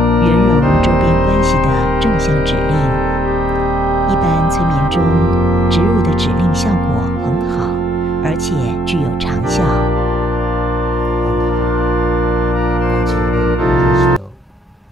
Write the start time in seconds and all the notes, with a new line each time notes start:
Already playing: A#1 A#2 F3 A#3 D4 A#4
0.61 D#1 D#2 G3 C4 D#4 C5
1.67 A#4
2.71 A4
3.24 G4
4.91 F1 F2 F3 A#3 C4 G4
6.05 F4
7.19 F1 F2 F3 A3 C4
9.42 A#1 A#2 F3 A#3 D4 G4
9.95 F4
11.51 F4
12.55 A#4
12.80 C5
13.07 A4
13.32 A#4
13.58 C2 C3 F3 D#4 F4 A4